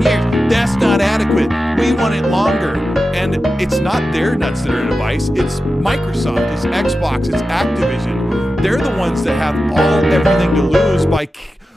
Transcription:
0.05 A#1 A#2 G#4 C5 D#5
0.32 D#2 A#3 C4 D#4 F4 G#4
0.54 C2
0.81 A#3 C4 D#4 F4 A#4
1.02 D2
1.29 A#3 C4 D#4 F4 A#4
1.50 D#2
1.77 D2 A#3 C4 D#4 F4 A#4
1.98 D#2 D#3 D4 G4 A#4
2.24 A#3 D4 D#4 G4 C5
2.37 A#3 D4 D#4 F4
2.45 D2 G4 A#4 D5
2.74 A#1 A#3 D4 D#4 G4
2.86 A#3 D4 D#4 F4
2.96 F#1 E4 A#4 C#5
3.22 A#3 D#4 E4 G#4
3.33 A#3 D#4 E4 A#4
3.44 C#2 D#5
3.71 A#3 D#4 E4 F#4 C5
3.93 D#2 D#3 F#4 G#4 B4
4.20 B3 C#4 D#4 G#4
4.31 B3 C#4 D#4 G#4
4.41 B1 B4
4.68 A#1 B3 C#4 D#4 F4 A#4
4.79 B3 C#4 D#4 G#4
4.90 G#1 F#4 G#4 B4
5.17 B3 C#4 D#4 G#4
5.27 B3 C#4 D#4 G#4
5.39 F#1 F#4 G#4 B4
5.65 B3 C#4 D#4 G#4
5.86 G#1 G#2 D#4 F4 A#4
6.14 A#3 C4 F4 G#4
6.25 A#3 C4 F4 A#4
6.36 A#1 F4 A#4 D5
6.63 C2 A#3 C4 F4 A#4
6.74 A#3 C4 F4 G4
6.85 G#1 D#4 F4 C5
7.11 A#3 C4 F4 A#4
7.22 A#3 C4 F4 G#4
7.33 A#1 D#5
7.60 D2 A#3 C4 F4 A#4 D5
7.82 A#1 A#2 D#4 G#4 C5
8.10 A#3 D#4 F4 G#4
8.20 A#3 D#4 F4 G#4
8.31 C2 A#4
8.57 G#1 A#3 D#4 F4 G#4 A#4
8.68 A#3 D#4 F4 G#4
8.79 A#1 A#2 D4 F4 A#4
9.06 A#3 C4 D4 G#4
9.16 A#3 C4 D4 G#4
9.27 D2 F4 G#4 C5
9.54 A#3 C4 D4 F4
9.76 D#2 D#3 D4 G4 A#4
10.03 D2 A#3 D4 D#4 G4 A#4
10.24 A#1 G4 A#4 D5
10.51 A#3 D4 D#4 G4 A#4
10.73 F#1 E4 A#4 C#5
10.99 D#4 E4 F#4 G#4 A#4

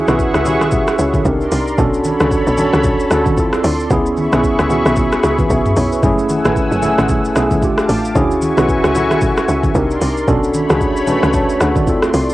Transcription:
Already playing: C#4 E4 F#4 G#4 E5 F#5 C#6
0.07 B1 C#4 E4 F#4 B4, cross-stick, high conga, shaker
0.19 kick, shaker
0.34 C#2, cross-stick, shaker
0.45 C#4 E4 F#4 G4, high conga, low conga, shaker
0.54 G#4
0.61 B1, cross-stick, high conga, shaker
0.72 G#4 E5, kick, low conga, shaker
0.88 cross-stick, shaker
0.99 C#2 E4 C#5, shaker
1.14 C#4 A4, kick, high conga, shaker
1.24 C2 D4 D#4 G4 A#4 D5 C6, kick, shaker
1.41 shaker
1.52 C2, open hi-hat, shaker
1.68 shaker
1.78 B1 C#4 D4 F#4 A4 C#5 B5, kick, low conga, shaker
1.94 shaker
2.04 high conga, shaker
2.20 C#2 C#4 D4 F#4 A4, cross-stick, high conga, shaker
2.31 kick, shaker
2.47 B1, shaker
2.57 C#4 D4 F#4 A4, high conga, low conga, shaker
2.73 C#2, cross-stick, high conga, shaker
2.84 kick, low conga, shaker
3.00 shaker
3.10 D2 C#4 D4 F#4 A4, cross-stick, shaker
3.26 kick, high conga, shaker
3.37 C4 E4 F4 A4 D5 C6, kick, shaker
3.53 cross-stick, shaker
3.64 D2, open hi-hat, shaker
3.80 shaker
3.90 C#2 B3 C#4 E4 G#4 E5 B5 C#6, kick, low conga, shaker
4.06 shaker
4.17 high conga, shaker
4.32 B1 B3 C#4 E4 G#4, cross-stick, high conga, shaker
4.44 kick, shaker
4.59 C#2, cross-stick, shaker
4.70 B3 C#4 E4 F#4, high conga, low conga, shaker
4.86 B1, cross-stick, high conga, shaker
4.96 kick, low conga, shaker
5.12 cross-stick, shaker
5.23 C#2, cross-stick, shaker
5.39 B4, kick, high conga, shaker
5.50 B1 G#4 E5, kick, shaker
5.66 mid tom, shaker
5.76 B1 E4 C#5, open hi-hat, shaker
5.92 B4, shaker
6.02 F#1 A3 C#4 E4 G#4 F#5 G#5 E6, kick, low conga, shaker
6.18 shaker
6.29 high conga, shaker
6.44 A1 A3 C#4 E4 B4, cross-stick, high conga, shaker
6.56 kick, shaker
6.72 F#1, shaker
6.82 A3 C#4 E4 G#4, high conga, low conga, shaker
6.98 A1, cross-stick, high conga, shaker
7.09 kick, low conga, shaker
7.25 shaker
7.35 B1 A3 C#4 E4 G#4, cross-stick, shaker
7.51 kick, high conga, shaker
7.62 A3 D4 F4 G4 F5 A5 D6, kick, shaker
7.78 cross-stick, shaker
7.89 A1, open hi-hat, shaker
8.05 shaker
8.15 D2 C#4 E4 F#4 G#4 E5 G#5 C#6, kick, low conga, shaker
8.31 shaker
8.42 high conga, shaker
8.57 B1 C#4 E4 F#4 B4, cross-stick, high conga, shaker
8.69 kick, shaker
8.84 C#2, cross-stick, shaker
8.94 C#4 E4 F#4 A4, high conga, low conga, shaker
9.10 B1, cross-stick, high conga, shaker
9.21 kick, low conga, shaker
9.37 cross-stick, shaker
9.48 C#2, shaker
9.63 kick, high conga, shaker
9.74 C2 D4 D#4 G4 A#4 D5 C6, kick, shaker
9.90 shaker
10.01 C2, open hi-hat, shaker
10.17 shaker
10.27 B1 A3 C#4 D4 F#4 A4 C#5 B5, kick, low conga, shaker
10.43 shaker
10.54 high conga, shaker
10.69 C#2 C#4 D4 F#4 G#4, cross-stick, high conga, shaker
10.81 kick, shaker
10.96 B1, shaker
11.07 C#4 D4 F#4 B4, high conga, low conga, shaker
11.23 C#2, cross-stick, high conga, shaker
11.34 C#5 A5, kick, low conga, shaker
11.50 shaker
11.61 D2 A4 F#5, cross-stick, shaker
11.76 F#4 D5, kick, high conga, shaker
11.87 C4 E4 F4 A4 D5 C6, kick, shaker
12.02 cross-stick, shaker
12.14 C2, open hi-hat, shaker
12.30 shaker

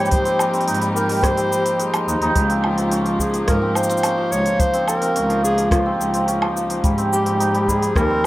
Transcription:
Already playing: F3 G3 A#3 C4 D#4 F4 G4 C#5
0.05 shaker
0.11 G3 C5, kick, open hi-hat, shaker
0.25 C4, open hi-hat, shaker
0.39 G3, low woodblock, shaker
0.53 C4, open hi-hat, shaker
0.61 open hi-hat
0.67 G#2 D#4, open hi-hat, shaker
0.74 open hi-hat
0.81 G3, open hi-hat, shaker
0.95 G4 A#4, shaker
1.09 G3, open hi-hat, shaker
1.12 open hi-hat
1.14 open hi-hat
1.17 open hi-hat
1.19 open hi-hat
1.21 G3 C5, kick, cross-stick, open hi-hat
1.24 open hi-hat, shaker
1.37 C4, open hi-hat, shaker
1.52 G3, shaker
1.66 open hi-hat, shaker
1.80 G#3, open hi-hat, shaker
1.94 G#3, open hi-hat, low woodblock, shaker
2.08 D#2 D#4, shaker
2.21 D#2 D#4, open hi-hat
2.36 C#2 F3, kick, open hi-hat, shaker
2.50 C4, open hi-hat, shaker
2.64 F3 F4, low woodblock
2.78 C4, open hi-hat, shaker
2.91 C#4, open hi-hat, shaker
3.06 F3, open hi-hat
3.19 F3 G#4, kick, shaker
3.34 F3, open hi-hat, shaker
3.48 G#2 F3 A#4, kick, cross-stick, open hi-hat, shaker
3.62 C4
3.75 F3 C5, low woodblock, shaker
3.83 shaker
3.90 C4, open hi-hat, shaker
3.97 shaker
4.03 C#4, open hi-hat, low woodblock, shaker
4.18 F3
4.32 C#2 F3 C#5, shaker
4.46 F3, open hi-hat, shaker
4.60 F3 C5, kick, open hi-hat, shaker
4.74 C4, open hi-hat, shaker
4.87 F3 A#4, low woodblock, shaker
5.02 C4, open hi-hat, shaker
5.15 C#2 C#4, open hi-hat, shaker
5.30 F3, open hi-hat
5.43 F3 G#4, shaker
5.58 F3, open hi-hat, shaker
5.71 F3 F4, kick, cross-stick, open hi-hat, shaker
5.86 C4
6.00 C#2 F3, shaker
6.14 C4, open hi-hat, shaker
6.28 C#4, open hi-hat, shaker
6.42 F3, low woodblock
6.56 F3, shaker
6.70 F3, open hi-hat, shaker
6.84 G#2 F3 G3, kick, open hi-hat, shaker
6.98 C4, open hi-hat, shaker
7.12 G3 G4, shaker
7.26 C4, open hi-hat
7.40 D#4, open hi-hat, shaker
7.54 G3, open hi-hat
7.68 G3 G#4, kick, shaker
7.82 G3, open hi-hat, shaker
7.96 D#2 G3 A#4, kick, cross-stick, shaker
8.10 C4

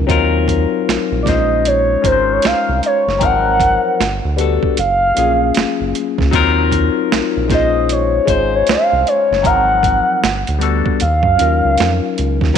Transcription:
Already playing: F3 F#3 C#4 D#4 F4 A#4
0.07 D#2 F#3 C4 D#4 F4, kick, closed hi-hat
0.11 A#4
0.48 kick, closed hi-hat
0.89 A#1, snare, closed hi-hat
1.12 A#1
1.23 G#3 C#4 D#4 D5, kick
1.27 A#1 F4 C5 D#5, snare, closed hi-hat
1.65 C#5, closed hi-hat
2.01 G#1 G#3 C#4 D#4 F4, kick, closed hi-hat
2.06 A#4 C5
2.12 C5
2.32 C#5
2.42 C2 F5, snare, closed hi-hat
2.69 C2
2.83 C#5, closed hi-hat
3.07 F#1, snare
3.18 G#1 F3 F#3 C4 D#4, kick, closed hi-hat
3.23 A#4 F#5
3.60 kick, closed hi-hat
4.00 G1, snare, closed hi-hat
4.25 D2
4.37 G3 B3 D4 F#4, closed hi-hat
4.41 A4
4.63 kick
4.77 F#1 F5, closed hi-hat
5.14 A#1 F#3 A#3 C#4 F4, closed hi-hat
5.19 G#4
5.54 F#1, snare, closed hi-hat
5.81 F#1
5.95 closed hi-hat
6.18 C#2, kick, snare
6.31 D#2 F#3 C4 D#4 F4, kick, closed hi-hat
6.35 A#4
6.72 kick, closed hi-hat
7.12 A#1, snare, closed hi-hat
7.37 A#1
7.47 A#1 G#3 C#4 D#4 F4, kick, closed hi-hat
7.52 C5 D#5, snare
7.89 C#5, closed hi-hat
8.25 G#1 G#3 C#4 D#4 F4, kick, closed hi-hat
8.30 C5
8.55 C#5
8.67 C2 F5, snare, closed hi-hat
8.93 C2
9.07 C#5, closed hi-hat
9.31 F#1, snare
9.42 G#1 F3 F#3 C4 D#4 F#5, kick, closed hi-hat
9.46 A#4
9.83 kick, closed hi-hat
10.24 G1, snare, closed hi-hat
10.47 D2, closed hi-hat
10.58 G3 B3 D4 F#4, closed hi-hat
10.63 A4
10.86 kick
11.00 D#2 F5, closed hi-hat
11.23 F#2, kick
11.36 F#3 C#4 D#4 F4, closed hi-hat
11.41 D#2 A#4
11.65 C#2
11.78 F2, snare, closed hi-hat
12.18 C#2, closed hi-hat
12.41 D#2, kick, snare
12.54 F#3

